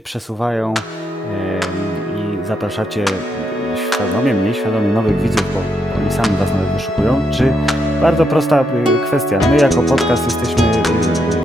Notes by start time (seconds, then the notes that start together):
0.18 E3 E4 F#4 G#4 D#5
0.76 clap
1.63 clap
2.49 B3 A4 C#5 D#5
3.07 clap
3.93 clap
4.80 F#3 G#4 E5
5.09 F#1
5.38 clap
5.95 F#1
6.24 F#1, clap
6.82 D3 D4 C#5
6.98 D2
7.40 D2
7.69 clap
8.86 F#4
9.40 E3 G#3 B3 E4 F#4 G#4 D#5, kick, shaker
9.59 shaker
9.71 E2, shaker
9.87 shaker
9.99 G#4, clap, shaker
10.16 shaker
10.29 shaker
10.44 shaker
10.57 E2 G#4, kick, shaker
10.73 shaker
10.85 E2 G#3 B3 D#4 B4, clap, shaker
11.02 shaker
11.15 shaker
11.31 shaker